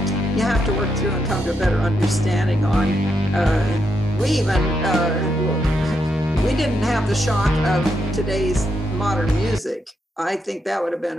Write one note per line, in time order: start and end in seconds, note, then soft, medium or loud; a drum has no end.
0.00 0.51 G1 loud
0.00 0.54 G2 loud
0.54 1.24 C1 loud
0.54 1.25 C2 loud
0.54 kick loud
0.54 open hi-hat medium
1.26 1.62 C1 medium
1.26 1.56 C2 medium
1.26 open hi-hat medium
1.63 2.69 G#1 loud
1.63 2.72 G#2 loud
1.63 kick loud
2.00 snare loud
2.00 open hi-hat medium
2.73 3.42 G1 loud
2.73 3.45 G2 loud
2.73 kick medium
2.73 open hi-hat medium
3.45 4.15 G#1 loud
3.45 4.17 G#2 loud
3.45 kick loud
3.45 open hi-hat medium
4.18 4.52 G#1 medium
4.18 4.48 G#2 medium
4.18 open hi-hat medium
4.54 5.60 D#2 loud
4.54 5.62 D#3 loud
4.54 kick loud
4.91 snare loud
4.91 open hi-hat medium
5.63 6.33 D#2 loud
5.63 6.35 D#3 loud
5.63 kick loud
5.63 open hi-hat medium
6.35 7.06 G#1 loud
6.35 7.07 G#2 loud
6.35 kick loud
6.35 open hi-hat medium
7.09 7.44 G#1 medium
7.09 7.38 G#2 medium
7.09 open hi-hat medium
7.45 7.80 D#2 loud
7.45 7.81 D#3 loud
7.45 kick loud
7.81 8.51 G#1 loud
7.81 8.53 G#2 loud
7.81 open hi-hat medium
7.86 snare loud
8.54 9.24 G#1 loud
8.54 9.26 G#2 loud
8.54 kick medium
8.54 open hi-hat medium
9.27 9.59 G#1 loud
9.27 9.59 G#2 loud
9.27 kick loud
9.27 crash loud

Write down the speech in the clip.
you have to work through and come to a better understanding on uh, we even uh, we didn't have the shock of today's modern music i think that would have been